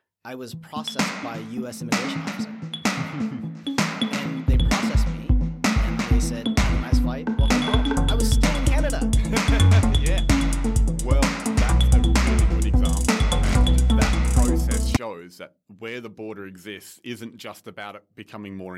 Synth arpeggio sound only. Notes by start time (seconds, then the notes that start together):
0.53 E3
0.76 A3
0.99 E3
1.22 C#4
1.34 E3
1.57 A3
1.81 E3
2.04 C#4
2.15 E3
2.39 A3
2.62 E3
2.85 C#4
2.97 E3
3.20 A3
3.43 E3
3.67 C#4
3.78 E3
4.01 A3
4.25 E3
4.48 B3
4.60 E3
4.83 A3
5.06 E3
5.29 B3
5.41 E3
5.64 A3
5.88 E3
6.11 B3
6.22 E3
6.46 A3
6.69 E3
6.92 B3
7.04 E3
7.27 A3
7.50 B3
7.74 B3
7.85 C#4
7.97 E3
8.20 A3
8.43 E3
8.67 C#4
8.78 E3
9.01 A3
9.25 E3
9.48 C#4
9.60 E3
9.83 A3
10.06 E3
10.29 C#4
10.41 E3
10.64 A3
10.88 E3
11.11 C#4
11.22 E3
11.46 A3
11.69 E3
11.92 B3
12.04 E3
12.27 A3
12.50 E3
12.74 B3
12.85 E3
13.08 A3
13.32 E3
13.55 B3
13.67 E3
13.90 A3
14.13 E3
14.36 B3
14.48 E3
14.71 A3